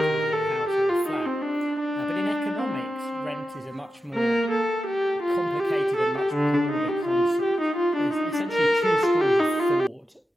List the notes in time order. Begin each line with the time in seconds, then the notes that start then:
0.00 A#4
0.33 A4
0.69 G4
0.89 F4
1.08 D#4
1.26 C4
1.42 D4
1.80 D4
2.59 C4
4.15 A#3 A#4
4.51 A4
4.87 G4
5.23 F4
5.60 G4
5.97 A4
6.18 G4
6.34 D3
6.54 D4
6.72 D#4
6.89 G4
7.05 F4
7.42 G4
7.61 D#4
7.76 F4
7.96 D4
8.13 D#4
8.33 D4
8.50 A#4
8.85 A4
9.03 F4
9.21 G4
9.40 D#4
9.60 F4
9.80 G4